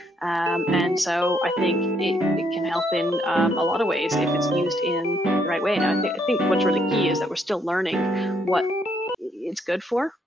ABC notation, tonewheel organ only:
X:1
M:4/4
L:1/8
Q:"Swing" 1/4=157
K:G
V:1 name="Tonewheel organ"
z2 A2 F z c B | A2 F E3 e d | c2 B A3 d c | B2 G d3 f e |
d2 B _B3 z2 | z4 F G A B |]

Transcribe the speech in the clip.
Um, and so I think it, it can help in um, a lot of ways if it's used in the right way. Now, I think, I think what's really key is that we're still learning what it's good for.